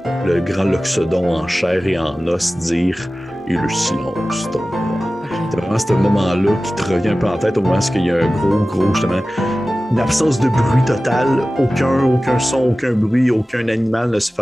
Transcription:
<<
  \new Staff \with { instrumentName = "Grand piano" } { \time 2/4 \key f \major \tempo 4 = 103 <a' c'' f''>16 c''16 d''8 <bes' c'' e''>16 d''16 c''16 e''16 | <a' c'' f''>2~ | <a' c'' f''>4 r8 <g' g''>8 | <a' a''>16 <bes' bes''>16 <c'' c'''>8 <c'' c'''>16 <d'' d'''>16 <c'' c'''>16 <bes' bes''>16 |
<c'' a'' c'''>8 <bes' bes''>8 <c'' a'' c'''>8 <g' g''>16 <a' a''>16 | <bes' bes''>16 <a' a''>16 <g' g''>16 <g' g''>16 <a' a''>16 <bes' bes''>16 <g' g''>16 <f' c'' f''>16~ | <f' c'' f''>8 <g' g''>8 <a' f'' a''>8 <g' g''>8 | <a' a''>16 <bes' bes''>16 <c'' c'''>8 <c'' c'''>16 <d'' d'''>16 <c'' c'''>16 <bes' bes''>16 |
<b' g'' b''>8 <a' a''>8 <b' g'' b''>8 <g' g''>16 <a' a''>16 | <bes' bes''>16 <a' a''>16 <g' g''>16 <g' g''>16 <a' a''>16 <bes' bes''>16 <g' g''>16 <f' c'' f''>16~ | <f' c'' f''>8 <g' g''>8 <a' f'' a''>8 r8 | }
  \new Staff \with { instrumentName = "Grand piano" } { \time 2/4 \key f \major c8 <a c' f'>8 c8 <bes c' g'>8 | f,8 <a c' f'>8 c,8 <a c' f'>8 | f,8 <a c' f'>8 c,8 <a c' f'>8 | <a,, a,>8 <a c' f'>8 <a,, a,>8 <a c' f'>8 |
<a,, a,>8 <a c' f'>8 <a,, a,>8 <a c' f'>8 | <c, c>8 <g c' e'>8 <g,, g,>8 <g c' e'>8 | <f,, f,>8 <a c' f'>8 <c, c>8 <a c' f'>8 | <d, d>8 <a d' fis'>8 <a,, a,>8 <a d' fis'>8 |
<g,, g,>8 <g d' f'>8 <d, d>8 <g d' f'>8 | <c, c>8 <g c' e'>8 <g,, g,>8 <g c' e'>8 | <f,, f,>8 <a c' f'>8 <c, c>8 <a c' f'>8 | }
>>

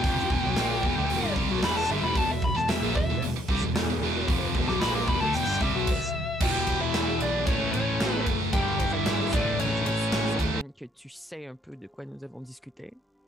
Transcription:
<<
  \new Staff \with { instrumentName = "Lead electric guitar" } { \time 4/4 \key e \dorian \tempo 4 = 113 g''2~ g''8 r8 b''16 a''16 e''16 b''16 | a''16 e''16 b''16 a''16 e''8 e''8 r2 | r8. d'''16 b''16 d'''16 b''16 a''16 g''8 e''4. | g''8. e''8. d''8 cis''8 cis''4 r8 |
g''8. e''8. d''8 cis''8 cis''4 r8 | }
  \new Staff \with { instrumentName = "Lead electric guitar" } { \time 4/4 \key e \dorian r1 | r1 | r1 | g'8. e'8. d'8 cis'8 cis'4 r8 |
g'8. e'8. d'8 cis'8 cis'4 r8 | }
  \new Staff \with { instrumentName = "Distorted electric guitar" } { \clef bass \time 4/4 \key e \dorian <f, c f>8 <e, b,>16 <b, fis>16 <ais, f ais>8 <e, b,>16 <d a>16 <e, b,>16 <g, d>16 <c g>16 <b, fis>16 <e, b, e>8 <g, d>16 <e, b,>16 | <e, b,>16 <e, b,>8 <e, b,>16 <e, b,>16 <ais, f>16 <e, b,>16 <e, b,>16 <e, b,>16 r16 <c g>16 <e, b,>16 <e, b,>16 <e, b,>16 <e, b, e>8 | <f, c f>8 <e, b,>16 <b, fis>16 <ais, f ais>8 <e, b,>16 <d a>16 <e, b,>16 <g, d>16 <c g>16 <b, fis>16 r4 | <e, b, e>2 <a, e a>2 |
<g, d g>4. <a, e a>2 <a, e a>8 | }
  \new Staff \with { instrumentName = "Overdriven electric guitar" } { \clef bass \time 4/4 \key e \dorian <f, c f>8 <e, b,>16 <b, fis>16 <ais, f ais>8 <e, b,>16 <d a>16 <e, b,>16 <g, d>16 <c g>16 <b, fis>16 <e, b, e>8 <g, d>16 <e, b,>16 | <e, b,>16 <e, b,>8 <e, b,>16 <e, b,>16 <ais, f>16 <e, b,>16 <e, b,>16 <e, b,>16 r16 <c g>16 <e, b,>16 <e, b,>16 <e, b,>16 <e, b, e>8 | <f, c f>8 <e, b,>16 <b, fis>16 <ais, f ais>8 <e, b,>16 <d a>16 <e, b,>16 <g, d>16 <c g>16 <b, fis>16 r4 | <e, b, e>2 <a, e a>2 |
<g, d g>4. <a, e a>2~ <a, e a>8 | }
  \new Staff \with { instrumentName = "Picked electric bass" } { \clef bass \time 4/4 \key e \dorian f,,8 e,,16 b,,16 ais,,8 e,,16 d,16 e,,16 g,,16 c,16 b,,16 e,,8 g,,16 e,,16 | e,,16 e,,8 e,,16 e,,16 ais,,16 e,,16 e,,16 e,,16 r16 c,16 e,,16 e,,16 e,,16 e,,8 | f,,8 e,,16 b,,16 ais,,8 e,,16 d,16 e,,16 g,,16 c,16 b,,16 r4 | e,,8 e,,8 e,,8 b,,8 a,,8 a,,8 a,,8 fis,,8 |
g,,8 g,,8 gis,,8 a,,8 a,,8 a,,8 a,,8 dis,8 | }
  \new DrumStaff \with { instrumentName = "Drums" } \drummode { \time 4/4 <hho bd>8 bd8 <hho sn>8 bd8 hho8 bd8 <hho sn>4 | <hho bd>8 bd8 <hho sn>8 bd8 hho8 <bd sn>8 <hho sn>4 | <hho bd>8 bd16 sn16 <hho sn>8 bd8 hho8 <bd sn>8 <cymc bd>4 | <cymc bd>8 <bd cymr>8 <cymr sn>16 sn16 cymr8 <bd cymr>8 cymr8 <cymr sn>8 <bd cymr>8 |
<bd cymr>8 <bd cymr>8 <cymr sn>16 sn16 <bd cymr>8 cymr8 cymr8 <cymr sn>8 <bd cymr>8 | }
>>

